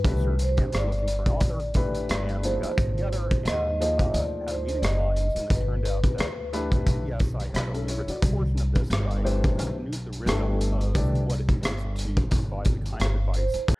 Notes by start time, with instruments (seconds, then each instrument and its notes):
Already playing: vibraphone B4
0.04 upright bass C2, upright piano E3 A3 D4 G4 B4, kick, closed hi-hat
0.39 vibraphone C5, closed hi-hat
0.57 kick, closed hi-hat
0.72 upright bass G1, cross-stick, closed hi-hat
0.77 vibraphone D5
0.92 closed hi-hat
1.08 closed hi-hat
1.26 kick, closed hi-hat
1.40 upright bass A1, kick, closed hi-hat
1.60 closed hi-hat
1.74 upright piano E3 A3 D4 G4 B4, kick, closed hi-hat
1.95 closed hi-hat
2.09 upright bass G1, cross-stick, closed hi-hat
2.29 closed hi-hat
2.43 upright piano F3 A#3 D#4 G#4 C5, vibraphone C5, closed hi-hat
2.63 muted upright bass stroke, closed hi-hat
2.78 upright bass G#1, kick, closed hi-hat
2.98 closed hi-hat
3.12 closed hi-hat
3.31 kick, closed hi-hat
3.45 upright bass D#2, vibraphone D#5, cross-stick, closed hi-hat
3.80 upright piano F3 A#3 D#4 G#4 C5, vibraphone D#5, closed hi-hat
3.99 kick, closed hi-hat
4.14 upright bass D2, vibraphone D5, closed hi-hat
4.48 vibraphone C5, closed hi-hat
4.68 closed hi-hat
4.79 upright bass F#1, vibraphone D5
4.83 vibraphone D#5, cross-stick, closed hi-hat
5.16 closed hi-hat
5.35 muted upright bass stroke, closed hi-hat
5.50 upright bass G1, vibraphone B4, kick, closed hi-hat
5.85 closed hi-hat
6.04 muted upright bass stroke, kick, closed hi-hat
6.18 upright bass D2, cross-stick, closed hi-hat
6.53 upright piano E3 A3 D4 G4 B4, closed hi-hat
6.72 kick, closed hi-hat
6.86 upright bass B1, kick, closed hi-hat
7.20 kick, closed hi-hat
7.40 cross-stick, closed hi-hat
7.54 upright bass B1, cross-stick, closed hi-hat
7.73 upright piano C#4 A4, closed hi-hat
7.88 upright piano E4 C#5, closed hi-hat
8.07 upright piano F#4 D5, muted upright bass stroke, closed hi-hat
8.22 upright bass C2, kick, closed hi-hat
8.57 closed hi-hat
8.75 kick, closed hi-hat
8.90 upright bass G1, cross-stick, closed hi-hat
9.11 closed hi-hat
9.24 upright piano E3 A3 D4 G4 C5, closed hi-hat
9.44 kick, closed hi-hat
9.58 upright bass B1, closed hi-hat
9.93 closed hi-hat
10.13 closed hi-hat
10.26 upright bass G1, upright piano E3 A3 D4 G4 A4, cross-stick, closed hi-hat
10.61 closed hi-hat
10.81 closed hi-hat
10.95 upright bass C2, upright piano E3 A3 D4 G4 D5, kick, closed hi-hat
11.15 closed hi-hat
11.30 closed hi-hat
11.49 kick, closed hi-hat
11.63 upright bass G1, cross-stick, closed hi-hat
11.99 closed hi-hat
12.17 kick, closed hi-hat
12.31 upright bass G1, kick, closed hi-hat
12.65 kick, closed hi-hat
12.86 closed hi-hat
12.99 upright bass G1, cross-stick, closed hi-hat
13.34 vibraphone C5, closed hi-hat
13.54 muted upright bass stroke, closed hi-hat
13.68 upright bass G#1, upright piano F3 A#3 D#4 G#4 C5, kick, closed hi-hat